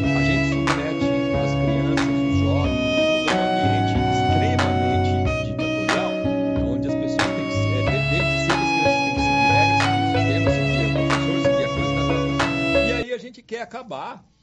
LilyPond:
<<
  \new Staff \with { instrumentName = "Violin" } { \time 4/4 \key cis \dorian \tempo 4 = 92 e''8. cis''2~ cis''16 cis''4 | dis''4 fis''4 fis''4 fis''4 | dis''8 dis''4. r4 cis''4 | e''4 gis''4 gis''4 fis''8 e''8 |
e''8. cis''2~ cis''16 e''4 | }
  \new Staff \with { instrumentName = "Five-string banjo" } { \time 4/4 \key cis \dorian r1 | r1 | r1 | e''8 e''8. r16 cis''16 r8. b'16 r8. b'16 r16 |
cis''16 r8 dis''8 r16 cis''16 r8. b'16 r8. cis''16 r16 | }
  \new Staff \with { instrumentName = "Steel-string acoustic guitar" } { \clef bass \time 4/4 \key cis \dorian <cis e cis' e'>8 e'8 e8 cis'8 cis8 e'8 e4 | b,8 dis'8 fis8 cis'8 b,8 dis'8 fis4~ | fis8 dis'8 fis8 cis'4 dis'8 fis4 | cis8 e'8 e8 cis'8 cis8 e'8 e4 |
cis8 e'8 e8 cis'8 cis8 e'8 e4 | }
  \new Staff \with { instrumentName = "Fingered electric bass" } { \clef bass \time 4/4 \key cis \dorian cis,4~ cis,16 r16 b,,8 cis,4 b,,8 fis,,8 | b,,4~ b,,16 r16 gis,,4 fis,,4 fis,,8 | b,,4~ b,,16 r16 ais,,8 b,,4 ais,,8 gis,,8 | cis,4~ cis,16 r16 ais,,4 gis,,4 gis,,8 |
cis,4~ cis,16 r16 b,,8 cis,4 b,,8 cis,8 | }
  \new DrumStaff \with { instrumentName = "Drums" } \drummode { \time 4/4 bd4 hc4 bd4 hc4 | bd4 hc4 bd4 hc4 | bd4 hc4 bd4 hc4 | bd4 hc4 bd4 hc4 |
bd4 hc4 bd4 hc4 | }
>>